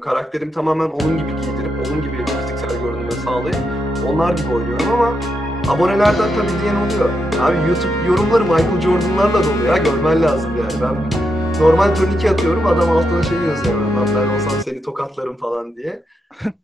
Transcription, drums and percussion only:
1.00 kick medium
1.00 closed hi-hat medium
1.43 closed hi-hat soft
1.85 closed hi-hat soft
2.27 cross-stick medium
2.27 closed hi-hat medium
2.69 closed hi-hat soft
3.11 closed hi-hat medium
3.53 kick loud
3.53 closed hi-hat medium
3.95 closed hi-hat soft
4.37 closed hi-hat medium
4.79 cross-stick medium
4.79 closed hi-hat medium
5.22 cross-stick soft
5.22 closed hi-hat soft
5.64 kick medium
5.64 closed hi-hat soft
6.05 kick medium
6.05 crash medium
6.48 closed hi-hat soft
6.90 closed hi-hat medium
7.32 cross-stick medium
7.32 closed hi-hat medium
7.75 closed hi-hat soft
8.17 kick medium
8.17 closed hi-hat medium
8.58 kick medium
8.58 closed hi-hat medium
9.01 closed hi-hat soft
9.43 closed hi-hat soft
9.85 cross-stick medium
9.85 closed hi-hat medium
10.28 closed hi-hat soft
10.70 closed hi-hat medium
11.11 kick medium
11.11 closed hi-hat medium
11.54 closed hi-hat soft
11.96 closed hi-hat soft
12.38 cross-stick medium
12.38 closed hi-hat medium
12.81 closed hi-hat soft
13.23 kick medium
13.23 closed hi-hat soft
13.64 kick medium
13.64 closed hi-hat medium
14.07 closed hi-hat soft
14.49 closed hi-hat medium

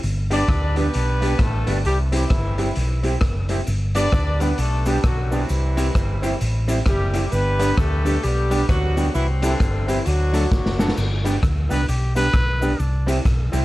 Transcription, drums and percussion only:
0.03 closed hi-hat medium
0.31 closed hi-hat loud
0.48 kick loud
0.48 cross-stick medium
0.48 closed hi-hat medium
0.76 closed hi-hat medium
0.94 closed hi-hat medium
1.22 closed hi-hat medium
1.39 kick loud
1.39 cross-stick loud
1.39 closed hi-hat medium
1.67 closed hi-hat medium
1.85 closed hi-hat medium
2.12 closed hi-hat loud
2.30 kick loud
2.30 cross-stick medium
2.30 closed hi-hat medium
2.58 closed hi-hat medium
2.75 closed hi-hat medium
3.03 closed hi-hat medium
3.21 kick loud
3.21 cross-stick loud
3.21 closed hi-hat medium
3.49 closed hi-hat medium
3.67 closed hi-hat medium
3.67 cabasa medium
3.95 closed hi-hat medium
3.95 cabasa medium
4.12 kick loud
4.12 cross-stick loud
4.12 closed hi-hat medium
4.12 cabasa soft
4.40 closed hi-hat medium
4.40 cabasa medium
4.58 closed hi-hat loud
4.58 cabasa soft
4.86 closed hi-hat medium
4.86 cabasa medium
5.04 kick loud
5.04 cross-stick loud
5.04 closed hi-hat medium
5.04 cabasa soft
5.32 open hi-hat soft
5.32 cabasa medium
5.49 closed hi-hat medium
5.49 cabasa medium
5.77 closed hi-hat loud
5.77 cabasa medium
5.95 kick loud
5.95 cross-stick loud
5.95 closed hi-hat medium
5.95 cabasa soft
6.23 closed hi-hat medium
6.23 cabasa medium
6.41 closed hi-hat loud
6.41 cabasa soft
6.68 closed hi-hat medium
6.68 cabasa medium
6.86 kick loud
6.86 cross-stick loud
6.86 closed hi-hat medium
6.86 cabasa soft
7.14 closed hi-hat medium
7.14 cabasa medium
7.32 closed hi-hat medium
7.32 cabasa medium
7.59 closed hi-hat loud
7.59 cabasa medium
7.77 kick loud
7.77 cross-stick medium
7.77 closed hi-hat medium
7.77 cabasa medium
8.06 closed hi-hat medium
8.06 cabasa medium
8.23 closed hi-hat medium
8.23 cabasa soft
8.51 closed hi-hat medium
8.51 cabasa medium
8.69 kick loud
8.69 cross-stick loud
8.69 closed hi-hat medium
8.69 cabasa soft
8.97 closed hi-hat medium
8.97 cabasa medium
9.15 closed hi-hat medium
9.15 cabasa medium
9.42 closed hi-hat medium
9.42 cabasa medium
9.60 kick loud
9.60 cross-stick loud
9.60 closed hi-hat medium
9.60 cabasa soft
9.88 closed hi-hat medium
9.88 cabasa medium
10.06 closed hi-hat medium
10.06 cabasa medium
10.34 closed hi-hat medium
10.34 cabasa medium
10.52 kick loud
10.52 snare medium
10.52 cabasa soft
10.66 snare medium
10.79 snare medium
10.79 cabasa medium
10.88 snare medium
10.97 crash medium
10.97 cabasa medium
11.25 closed hi-hat medium
11.25 cabasa medium
11.43 kick loud
11.43 cross-stick medium
11.43 closed hi-hat medium
11.43 cabasa soft
11.70 closed hi-hat medium
11.70 cabasa medium
11.88 closed hi-hat medium
11.88 cabasa soft
12.16 closed hi-hat medium
12.16 cabasa medium
12.34 kick loud
12.34 cross-stick loud
12.34 closed hi-hat medium
12.34 cabasa soft
12.62 open hi-hat medium
12.62 cabasa medium
12.80 closed hi-hat medium
12.80 cabasa medium
13.08 closed hi-hat medium
13.08 cabasa medium
13.25 kick loud
13.25 cross-stick medium
13.25 closed hi-hat medium
13.25 cabasa soft
13.53 closed hi-hat medium
13.53 cabasa medium

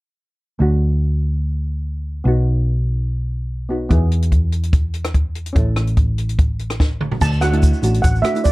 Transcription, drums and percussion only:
3.91 kick medium
3.91 closed hi-hat soft
4.12 closed hi-hat medium
4.22 closed hi-hat medium
4.32 kick medium
4.32 closed hi-hat medium
4.52 closed hi-hat medium
4.63 closed hi-hat soft
4.73 kick loud
4.73 closed hi-hat medium
4.94 closed hi-hat medium
5.05 cross-stick medium
5.05 closed hi-hat medium
5.14 kick medium
5.14 closed hi-hat medium
5.35 closed hi-hat medium
5.46 closed hi-hat medium
5.56 kick medium
5.56 closed hi-hat medium
5.76 cross-stick medium
5.76 closed hi-hat medium
5.87 closed hi-hat medium
5.97 kick medium
5.97 closed hi-hat soft
6.18 closed hi-hat medium
6.29 closed hi-hat medium
6.39 kick medium
6.39 closed hi-hat medium
6.59 closed hi-hat medium
6.70 cross-stick medium
6.70 closed hi-hat soft
6.80 kick medium
6.80 snare soft
7.01 mid tom medium
7.12 floor tom medium
7.21 kick medium
7.21 crash medium
7.21 shaker medium
7.32 shaker soft
7.42 cross-stick medium
7.42 closed hi-hat medium
7.42 shaker medium
7.53 closed hi-hat medium
7.63 kick medium
7.63 closed hi-hat soft
7.63 shaker medium
7.73 shaker soft
7.83 closed hi-hat medium
7.83 shaker medium
7.94 closed hi-hat medium
7.94 shaker soft
8.04 kick medium
8.04 closed hi-hat medium
8.04 shaker medium
8.16 shaker soft
8.24 cross-stick medium
8.24 closed hi-hat medium
8.24 shaker medium
8.35 closed hi-hat medium
8.35 shaker soft
8.45 kick medium
8.45 closed hi-hat medium
8.45 shaker medium

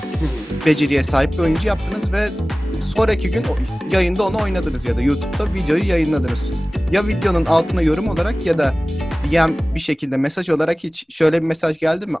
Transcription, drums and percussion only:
0.03 cross-stick medium
0.03 closed hi-hat medium
0.14 kick loud
0.14 closed hi-hat medium
0.26 open hi-hat medium
0.38 open hi-hat loud
0.50 closed hi-hat medium
0.61 clap loud
0.61 closed hi-hat medium
0.74 closed hi-hat soft
0.85 open hi-hat loud
0.97 cross-stick medium
0.97 closed hi-hat medium
1.08 kick loud
1.08 closed hi-hat medium
1.32 open hi-hat loud
1.44 closed hi-hat medium
1.56 kick loud
1.56 clap loud
1.56 closed hi-hat medium
1.68 cross-stick medium
1.68 closed hi-hat soft
1.79 open hi-hat loud
1.92 cross-stick medium
1.92 closed hi-hat medium
2.03 kick loud
2.03 closed hi-hat medium
2.27 open hi-hat loud
2.39 closed hi-hat medium
2.50 kick loud
2.50 clap loud
2.50 closed hi-hat medium
2.74 open hi-hat loud
2.86 closed hi-hat medium
2.97 kick loud
2.97 closed hi-hat medium
3.10 kick medium
3.21 open hi-hat loud
3.33 closed hi-hat medium
3.45 kick loud
3.45 clap loud
3.45 closed hi-hat medium
3.57 cross-stick medium
3.57 closed hi-hat soft
3.68 open hi-hat loud
3.81 cross-stick medium
3.81 closed hi-hat medium
3.92 kick loud
3.92 closed hi-hat medium
4.16 open hi-hat loud
4.28 closed hi-hat medium
4.39 kick loud
4.39 clap loud
4.39 closed hi-hat medium
4.63 open hi-hat loud
4.75 closed hi-hat medium
4.86 kick loud
4.86 closed hi-hat medium
5.10 open hi-hat loud
5.22 closed hi-hat medium
5.33 kick loud
5.33 clap loud
5.33 closed hi-hat medium
5.46 cross-stick medium
5.46 closed hi-hat soft
5.57 open hi-hat loud
5.70 cross-stick medium
5.70 closed hi-hat medium
5.81 kick loud
5.81 closed hi-hat medium
6.05 open hi-hat loud
6.17 closed hi-hat medium
6.28 kick loud
6.28 clap loud
6.28 closed hi-hat medium
6.52 open hi-hat loud
6.64 closed hi-hat medium
6.75 kick loud
6.75 closed hi-hat medium
6.87 kick medium
6.99 open hi-hat loud
7.11 closed hi-hat medium
7.22 kick loud
7.22 clap loud
7.22 closed hi-hat medium
7.35 cross-stick medium
7.35 closed hi-hat soft
7.46 clap medium
7.46 open hi-hat loud
7.58 cross-stick medium
7.58 closed hi-hat medium
7.70 kick loud
7.70 closed hi-hat medium
7.94 open hi-hat loud
8.06 closed hi-hat medium
8.17 kick loud
8.17 clap loud
8.17 closed hi-hat medium
8.41 open hi-hat loud
8.53 cross-stick medium
8.53 closed hi-hat soft
8.64 kick loud
8.64 closed hi-hat medium
8.88 open hi-hat loud
9.01 closed hi-hat medium
9.11 kick loud
9.11 clap loud
9.11 closed hi-hat medium
9.24 cross-stick medium
9.24 closed hi-hat soft
9.35 open hi-hat loud
9.48 cross-stick medium
9.48 closed hi-hat medium
9.59 kick loud
9.59 closed hi-hat medium

